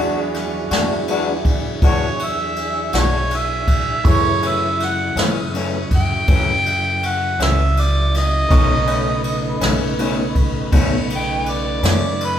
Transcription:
Already playing: E2 F#3 D4 E4 F#4 G#4 B4
0.00 G#3
0.34 snare, ride
0.70 E2 G#3 D4 F#4, snare, ride
1.08 E3 G#3 D4 F#4, ride
1.45 E2, kick, ride
1.82 E2 E3 G#3 D4 F#4, kick, ride
1.87 C#5
2.19 ride
2.24 E5
2.56 ride
2.93 B1 G#3 D4 F#4, snare, ride
2.99 C#5
3.31 ride
3.36 E5
3.67 kick, ride
4.04 F#2 C#3 E3 F#3 A3 C#4 E4 G#4 A4 C#6, kick, ride
4.10 C#5
4.43 E3 A3 C#4, ride
4.48 E5
4.80 snare, ride
4.85 F#5
5.16 F#2 E3 A3 C#4, snare, ride
5.54 F#2 E3 A3 C#4, ride
5.91 F#2, kick, ride
5.96 G5
6.28 F#2 E3 A3 C#4, kick, ride
6.66 ride
7.03 ride
7.07 F#5
7.39 C#2 E3 A3 C#4, snare, ride
7.43 E5
7.77 D5, ride
8.14 D#5, snare, ride
8.47 B1 B2 C#3 D#3 A3 D#4 A4 B4 C#6, kick, ride
8.52 C#4
8.87 D#3 A3 C#4, ride
9.24 ride
9.61 B1 D#3 A3 C#4, snare, ride
9.99 B2 D#3 A3 C#4, ride
10.35 B1, kick, ride
10.72 B1 B2 D#3 A3 C#4, kick, ride
11.10 ride
11.16 G5
11.46 ride
11.51 D5
11.83 F#2 D#3 A3 C#4, snare, ride
12.20 ride
12.26 B4

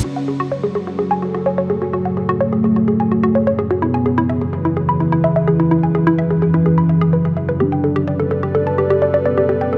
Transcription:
0.04 F#2 C#3 F#3 C#4 F#4 G#4 A4
0.16 F#5
0.28 G#4
0.40 F#4
0.52 C#5
0.64 G#4
0.75 G#4
0.87 F#4
0.99 G#4
1.11 G#5
1.22 F#4
1.35 F#4
1.46 C#5
1.58 C#5
1.70 A3 G#4
1.82 F#4
1.93 F#4
2.05 F#5
2.17 G#4
2.29 F#4
2.41 C#5
2.53 G#4
2.64 G#4
2.76 F#4
2.88 G#4
3.00 G#5
3.12 F#4
3.23 F#4
3.35 C#5
3.47 C#5
3.59 G#4
3.71 F#4
3.82 E3 B3 E4 B4
3.94 G#5
4.06 G#4
4.18 E4
4.29 E5
4.41 G#4
4.53 G#4
4.65 E4
4.77 G#4
4.89 B5
5.00 E4
5.12 E4
5.24 E5
5.36 E5
5.47 E3 G#4
5.60 E4
5.71 E4
5.83 G#5
5.95 G#4
6.07 E4
6.18 E5
6.30 G#4
6.42 G#4
6.54 E4
6.66 G#4
6.78 B5
6.89 E5
7.01 G#4
7.13 B4
7.25 G#4
7.37 E5
7.49 B4
7.60 D4 G4 A4 B4 D5
7.72 G5
7.84 A4
7.96 G4
8.08 D5
8.20 A4
8.31 A4
8.43 G4
8.55 A4
8.67 A5
8.78 G4
8.90 G4
9.02 D5
9.14 D5
9.25 B3 D5
9.38 G4
9.49 G4
9.61 G5
9.73 A4

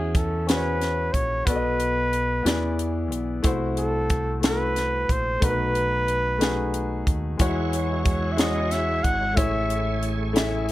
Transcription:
Already playing: E2 E3 C#4 F#4 G#4 E5
0.15 A4, kick, closed hi-hat
0.47 C#4 F#4 G#4 B4 C5, snare, closed hi-hat
0.57 C#5
0.82 snare, closed hi-hat
1.14 A#1 C#5, kick, closed hi-hat
1.45 B1 B2 B3 F#4 A4 B4 D5, kick, closed hi-hat
1.55 D#5
1.80 closed hi-hat
2.13 closed hi-hat
2.43 E2 E3 B3 E4 G4 D5, closed hi-hat
2.47 snare
2.52 G#4
2.79 closed hi-hat
3.12 B1, closed hi-hat
3.43 C2 C3 A3 E4 F#4 C5, kick, closed hi-hat
3.77 A4, closed hi-hat
4.10 kick, closed hi-hat
4.41 A3 E4 F#4 A4, snare, closed hi-hat
4.46 B4
4.76 snare, closed hi-hat
5.09 A#1 C5, kick, closed hi-hat
5.40 B1 B2 A3 D#4 F#4 A#4, kick, closed hi-hat
5.45 B4
5.50 B4
5.75 closed hi-hat
6.08 closed hi-hat
6.38 A3 D#4 F#4 G#4, closed hi-hat
6.42 snare
6.74 closed hi-hat
7.07 D#2, kick, closed hi-hat
7.37 E2 E3 G#3 E4 F#4 B4 C#5, kick, closed hi-hat
7.47 C#5
7.73 C#5, closed hi-hat
8.05 kick, closed hi-hat
8.32 E5
8.37 G#3 E4 F#4 C#5 D#5, snare, closed hi-hat
8.46 C#5
8.71 E5, snare, closed hi-hat
9.04 G#1 F#5, kick, closed hi-hat
9.34 A1 A2 A3 E4 G#4 C#5 E5, kick, closed hi-hat
9.39 A3 E4 G#4 C#5
9.70 closed hi-hat
10.03 closed hi-hat
10.33 A3 E4 G#4 E5, snare, closed hi-hat

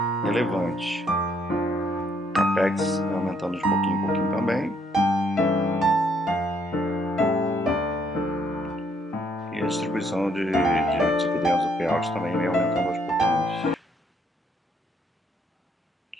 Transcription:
Already playing: A#2 A#5
0.23 F3 D4 F4
1.07 F2 D6
1.50 F3 D4 F4
2.36 G2 D#6
2.78 D#3 D#4 A#4
3.63 G2 A#5
4.08 D#3 D#4 A#4
4.95 G2 G5
5.37 E3 C#4 A4 E5
5.81 A5
6.27 F2 F5
6.72 F3 D4 A4
7.18 A2 G3 C#4 A4 E5
7.66 D2 D5
8.15 F3 D4 A4
9.13 A2
9.61 F3 D4 A4
10.53 D2 F5
10.65 G5
10.75 F5
10.88 E5
11.00 F3 D4 A4 D5
11.45 G5
11.89 A2 F5
12.34 F3 D4 A4
12.54 E5
12.76 F5
13.09 A5
13.20 A1 G5
13.63 E3 C#4 A#4

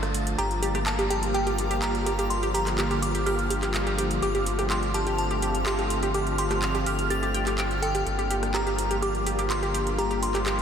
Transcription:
Already playing: G1 D3 F3 A3 D4 F4 A6
0.03 cross-stick, closed hi-hat
0.15 closed hi-hat
0.27 closed hi-hat
0.38 G1 D3 G3 A#3 G4 A#5 F6, closed hi-hat
0.51 closed hi-hat
0.62 G4, closed hi-hat
0.75 G4, cross-stick, closed hi-hat
0.86 A5, clap, closed hi-hat
0.99 G4, closed hi-hat
1.10 G4 G5, closed hi-hat
1.23 closed hi-hat
1.34 G4 G5, closed hi-hat
1.47 G4, closed hi-hat
1.58 closed hi-hat
1.71 G4, closed hi-hat
1.82 G4 A#5, clap, closed hi-hat
1.95 closed hi-hat
2.06 G4, closed hi-hat
2.19 G4, closed hi-hat
2.30 C6, closed hi-hat
2.43 G4, closed hi-hat
2.54 G4 A#5, closed hi-hat
2.67 cross-stick, clap, closed hi-hat
2.78 G4, clap, closed hi-hat
2.91 G4, closed hi-hat
3.02 D6, closed hi-hat
3.15 G4, closed hi-hat
3.26 G4 F6, closed hi-hat
3.39 closed hi-hat
3.50 G4, closed hi-hat
3.63 G4, clap, closed hi-hat
3.74 clap, closed hi-hat
3.87 G4, closed hi-hat
3.98 G4, closed hi-hat
4.11 closed hi-hat
4.22 G1 A3 C4 G4 D6, closed hi-hat
4.35 G4, closed hi-hat
4.46 closed hi-hat
4.59 G4, cross-stick, closed hi-hat
4.70 G4 C6, clap, closed hi-hat
4.83 closed hi-hat
4.94 G4 A5, closed hi-hat
5.07 G4, closed hi-hat
5.18 A5, closed hi-hat
5.31 G4, closed hi-hat
5.42 G4, closed hi-hat
5.55 closed hi-hat
5.66 G4 C6, clap, closed hi-hat
5.79 G4, closed hi-hat
5.90 closed hi-hat
6.03 G4, closed hi-hat
6.14 G4 D6, closed hi-hat
6.27 closed hi-hat
6.38 G4 C6, closed hi-hat
6.51 G4, cross-stick, clap, closed hi-hat
6.62 clap, closed hi-hat
6.75 G4, closed hi-hat
6.86 G4 F6, closed hi-hat
6.99 closed hi-hat
7.10 G4 A6, closed hi-hat
7.23 G4, closed hi-hat
7.34 G5, closed hi-hat
7.47 G4, clap, closed hi-hat
7.58 G5, clap, closed hi-hat
7.71 closed hi-hat
7.82 A4 G5, closed hi-hat
7.95 G4, closed hi-hat
8.06 G1 F3 G3 A#3 F4, closed hi-hat
8.19 G4, closed hi-hat
8.30 G4, closed hi-hat
8.43 cross-stick, closed hi-hat
8.54 G4 A#5, clap, closed hi-hat
8.67 G4, closed hi-hat
8.79 closed hi-hat
8.91 G4, closed hi-hat
9.02 G4 D6, closed hi-hat
9.15 closed hi-hat
9.26 G4, closed hi-hat
9.39 G4, closed hi-hat
9.50 C6, clap, closed hi-hat
9.63 G4, closed hi-hat
9.74 G4, closed hi-hat
9.87 closed hi-hat
9.98 G4 A#5, closed hi-hat
10.11 G4, closed hi-hat
10.23 C6, closed hi-hat
10.35 G4, cross-stick, clap, closed hi-hat
10.46 G4, clap, closed hi-hat

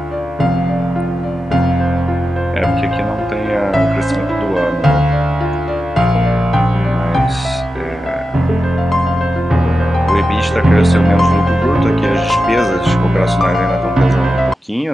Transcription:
Already playing: D2 F4 D5 F5
0.11 D5
0.39 F1 F2 F5
0.68 D5
0.96 F4
1.23 D5
1.50 F1 F2 F5
1.80 C5
2.08 F4
2.36 C5
2.63 A1 F5
2.91 C5
3.19 F4
3.45 C5
3.73 A1 E5
4.01 C5
4.10 D4
4.29 E4
4.56 C5
4.84 D2 F5
5.12 D5
5.41 F4
5.68 D5
5.96 A#1 F5
6.15 A#3
6.25 D5
6.53 A#1 G5
6.74 G3
6.84 D5
7.14 C2 G5
7.45 E5
7.75 G4
8.06 E5
8.34 F1 F2
8.49 A3
8.63 C5
8.78 F5
8.92 C6
9.07 F5
9.21 C5
9.36 F4
9.50 E1 E2
9.66 A#3
9.80 C5
9.94 G5
10.08 C6
10.23 G5
10.37 C5
10.51 G4
10.64 F1 F2
10.78 A3
10.92 C5
11.05 F5
11.19 C6
11.33 F5
11.47 C5
11.62 F4
11.75 A1
11.90 A3
12.03 C5
12.16 F5
12.30 C6
12.44 F5
12.57 C5
12.72 F4
12.86 A#1
13.00 G3
13.14 D5
13.28 F5
13.41 D6
13.55 F5
13.69 D5
13.83 F4
13.96 C2
14.10 G3
14.24 C5
14.38 E5

